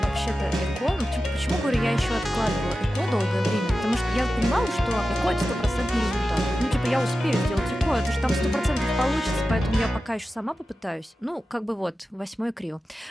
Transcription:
<<
  \new Staff \with { instrumentName = "Clean electric guitar" } { \time 4/4 \key b \lydian \tempo 4 = 124 eis''16 eis''8 ais'16 cis''16 gis'16 ais'16 eis''8 dis''16 cis''16 dis''8 cis''16 b'16 cis''16 | b'16 ais'16 gis'16 b'8 gis'8 b'16 cis''16 b'16 cis''16 b'16 cis''16 dis''16 fis'16 cis''16 | fis''16 fis''8 ais'16 cis''16 fis'16 ais'16 eis''8 dis''16 cis''16 dis''8 cis''16 b'16 cis''16 | b'16 ais'16 gis'16 b'8 gis'8 b'16 cis''16 b'16 cis''16 b'16 cis''16 dis''16 fis'16 cis''16 |
eis''16 eis''8 ais'16 cis''16 fis'16 ais'16 eis''8 dis''16 cis''16 dis''8 cis''16 b'16 cis''16 | b'8 r2. r8 | }
  \new Staff \with { instrumentName = "Trumpet" } { \time 4/4 \key b \lydian gis'4 r2 r8 eis'8 | fis'8 gis'4 gis'8 fis'8 b'4 gis'8 | fis'4 eis'2~ eis'8 eis'8 | fis'8 gis'4 gis'16 fis'16 eis'8. dis'16 dis'8 eis'8 |
eis'8 r4 eis'8 dis'4. r8 | b8 r2. r8 | }
  \new Staff \with { instrumentName = "Clean electric guitar" } { \time 4/4 \key b \lydian << { r8 dis'8 dis'8 b8 dis'8 ais'8 dis'8 b8~ | b8 fis'8 dis'16 fis'16 b8 b4. r8 | b16 cis'16 cis'8 cis'8 cis'8 cis'4. r8 | dis'16 eis'16 eis'8 dis'8 dis'16 eis'16 dis'8 dis'8 dis'8 r8 |
r8 ais'8 dis'8 b8 <fis dis' fis' gis'>8 gis'8 fis'8 dis'8 | <fis dis' fis' gis'>8 r2. r8 | } \\ { <cis fis>4. gis4 gis,4. | gis,4. gis4. gis,8 ais,8~ | ais,4 fis4 ais,8 gis,8 ais,8 b,8~ | b,4 fis4 b,4. b,8 |
cis4. gis8 b,4. fis8 | b,8 r2. r8 | } >> }
  \new Staff \with { instrumentName = "Analog synth bass" } { \clef bass \time 4/4 \key b \lydian cis,4.~ cis,16 cis,4.~ cis,16 cis8 | gis,,8 fis,,4~ fis,,16 gis,4.~ gis,16 ais,,16 r16 | ais,,4.~ ais,,16 ais,,4.~ ais,,16 b,,8 | b,,8 ais,,4~ ais,,16 b,4.~ b,16 b,,16 r16 |
cis,4.~ cis,16 cis,16 b,,4 gis,,8 ais,,8 | b,,8 r2. r8 | }
  \new DrumStaff \with { instrumentName = "Drums" } \drummode { \time 4/4 <bd cymr>8 cymr8 <cymr sn>8 cymr16 bd16 cymr8 cymr8 <cymr sn>8 <bd cymr>8 | <bd cymr>8 cymr8 <cymr sn>8 cymr16 bd16 cymr8 cymr8 <cymr sn>8 <bd cymr>8 | cymr8 cymr8 <cymr sn>16 sn16 cymr16 bd16 cymr8 cymr8 <cymr sn>8 <bd cymr>16 sn16 | cymr16 sn16 cymr8 <cymr sn>16 sn16 cymr16 bd16 cymr16 sn16 cymr8 <cymr sn>16 bd16 <bd cymr>8 |
<bd cymr>16 sn16 cymr8 <cymr sn>16 sn16 cymr16 bd16 cymr8 cymr8 sn8 toml16 tomfh16 | <cymc bd>4 r4 r4 r4 | }
>>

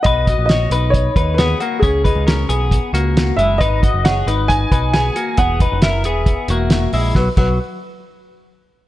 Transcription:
<<
  \new Staff \with { instrumentName = "Upright piano" } { \time 4/4 \key b \major \tempo 4 = 135 dis''4 dis''4 cis''4 b'4 | gis'4. r2 e''8 | dis''4 fis''4 gis''4 gis''4 | fis''4 e''2~ e''8 r8 |
b'8 b'8 r2. | }
  \new Staff \with { instrumentName = "Clean electric guitar" } { \time 4/4 \key b \major <dis' b'>8 <fis' dis''>8 <fis' cis''>8 <dis' b'>4 <dis' b'>8 <b gis'>8 <ais fis'>8 | <cis' gis'>8 <dis' b'>8 <cis' ais'>8 <b gis'>4 <ais fis'>4 <gis e'>8 | <dis' b'>8 <fis' dis''>8 <gis' cis''>8 <dis' b'>4 <dis' b'>8 <b gis'>8 <ais fis'>8 | <b gis'>8 <dis' b'>8 <e' ais'>8 <b gis'>4 <ais fis'>4 <gis e'>8 |
fis8 fis8 r2. | }
  \new Staff \with { instrumentName = "Picked electric bass" } { \clef bass \time 4/4 \key b \major b,,8. ais,,8. b,,4 dis,4 r8 | cis,8. cis,8. b,,8. r16 cis,4 fis,,8 | gis,,8. fis,,8. gis,,4 b,,4 r8 | e,,8. fis,,8. e,,8. r16 e,,4 ais,,8 |
b,,16 r16 b,,8 r2. | }
  \new DrumStaff \with { instrumentName = "Drums" } \drummode { \time 4/4 <hh bd>8 <hh bd>8 <hh sn>8 hh8 <hh bd>8 <hh bd>8 <hh sn>8 hh8 | <hh bd>8 <hh bd>8 <hh sn>8 hh8 <hh bd>8 hh8 <hh sn>8 hh8 | <hh bd>8 <hh bd>8 <hh sn>8 hh8 <hh bd>8 <hh bd>8 <hh sn>8 hh8 | <hh bd>8 <hh bd>8 <hh sn>8 hh8 <hh bd>8 hh8 <hh sn>8 hho8 |
<bd sn>8 <cymc bd>8 r4 r4 r4 | }
>>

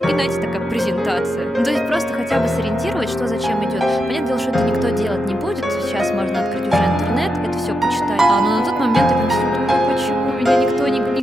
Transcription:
\new Staff \with { instrumentName = "Grand piano" } { \time 3/4 \key f \minor \tempo 4 = 80 << { <g' bes' des''>4 c''16 aes'16 bes'8 c''16 ees''16 des''8 | <bes' c'' e''>4. aes''8 <c'' e'' g''>4 | <aes' c'' f''>4. des''8 ees''8 f''8 | <d'' f'' aes''>4. bes''8 <f'' aes'' ces'''>4 |
<c'' f'' aes''>8 bes''8 <c'' f'' aes''>4 <aes' c'' f''>4 | } \\ { <f,, f,>16 des'16 bes16 des'16 bes16 des'16 bes16 des'16 bes16 des'16 bes16 des'16 | <e,, e,>16 c'16 bes16 c'16 g'16 c'16 bes16 c'16 g'16 c'16 bes16 c'16 | <f,, f,>16 c'16 aes16 c'16 f'16 c'16 aes16 c'16 f'16 c'16 aes16 c'16 | <f,, f,>16 d'16 ces'16 d'16 f'16 d'16 ces'16 d'16 f'16 d'16 ces'16 d'16 |
<f,, f,>16 c'16 aes16 c'16 f'16 c'16 aes16 c'16 f'16 c'16 aes16 c'16 | } >> }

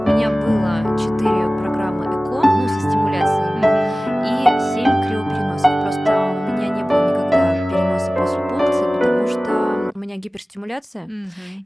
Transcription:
\new Staff \with { instrumentName = "Grand piano" } { \time 6/8 \key g \major \tempo 4. = 49 << { d''4. a'8 r4 | a''4 g''8 e''4 fis''8 | g''4 fis''8 e''4 d''8 | e''8 d''8 c''8 d''8 b'8 a'8 | } \\ { d,8 a,8 <fis' a'>8 fis'8 d'8 <fis' a'>8 | g,8 d8 <d' a'>8 <d' a'>8 b8 <d' a'>8 | g,8 d8 <d' a'>8 <d' a'>8 b8 <d' a'>8 | fis,8 fis8 <d' fis'>8 <d' fis'>8 b8 <d' fis'>8 | } >> }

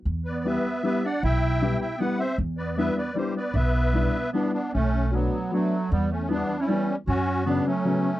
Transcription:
<<
  \new Staff \with { instrumentName = "Accordion" } { \time 3/4 \key e \minor \tempo 4 = 154 r8 <b' d''>8 <b' e''>4 <b' e''>8 <d'' fis''>8 | <e'' g''>4. <e'' g''>8 <b' fis''>8 <c'' e''>8 | r8 <b' d''>8 <b' e''>8 <b' d''>8 <g' c''>8 <b' d''>8 | <b' e''>2 <b d'>8 <b d'>8 |
\key b \minor <a cis'>4 <fis b>4 <fis a>4 | <g b>8 <a cis'>8 <b d'>8. <cis' e'>16 <g cis'>8. r16 | <cis' fis'>4 <b d'>8 <a cis'>4. | }
  \new Staff \with { instrumentName = "Clarinet" } { \time 3/4 \key e \minor r8 b8 b4 b8 d'8 | e'4. e'8 b8 c'8 | r8 b8 b8 b8 g8 b8 | b2 b8 b8 |
\key b \minor a4 fis4 fis4 | g8 a8 b8. cis'16 g8. r16 | cis'4 b8 fis4. | }
  \new Staff \with { instrumentName = "Upright piano" } { \time 3/4 \key e \minor r4 <g b e' g'>8 r8 <g b e' g'>8 r8 | r4 <g b e' g'>8 r8 <g b e' g'>8 r8 | r4 <g b d' e'>8 r8 <g b d' e'>8 r8 | r4 <g b d' e'>8 r8 <g b d' e'>8 r8 |
\key b \minor r4 <fis a b d'>8 r8 <fis a b d'>8 r8 | r4 <e g b e'>8 r8 <e g b e'>8 r8 | r4 <cis fis b cis'>8 r8 <cis fis b cis'>8 r8 | }
  \new Staff \with { instrumentName = "Upright bass" } { \clef bass \time 3/4 \key e \minor e,2 r4 | b,,2 r4 | e,2 r4 | b,,2 r4 |
\key b \minor b,,2 r4 | e,2 r4 | fis,2 r4 | }
>>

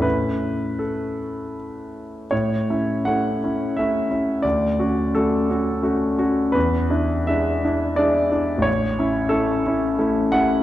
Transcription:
\new Staff \with { instrumentName = "Grand piano" } { \time 3/4 \key a \major \tempo 4 = 85 << { b'4 a'4 r4 | cis''4 fis''4 e''4 | d''4 a'4. r8 | b'4 e''4 d''4 |
cis''4 a'4. fis''8 | } \\ { <a, a cis' e'>2. | a,8 <cis' e'>8 <a cis' e'>8 <cis' e'>8 <a cis' e'>8 <cis' e'>8 | d,8 <cis' fis'>8 <a cis' fis'>8 <cis' fis'>8 <a cis' fis'>8 <cis' fis'>8 | e,8 <d' e'>8 <gis d' e'>8 <d' e'>8 <gis d' e'>8 <d' e'>8 |
a,,8 <cis' e'>8 <a cis' e'>8 <cis' e'>8 <a cis' e'>8 <cis' e'>8 | } >> }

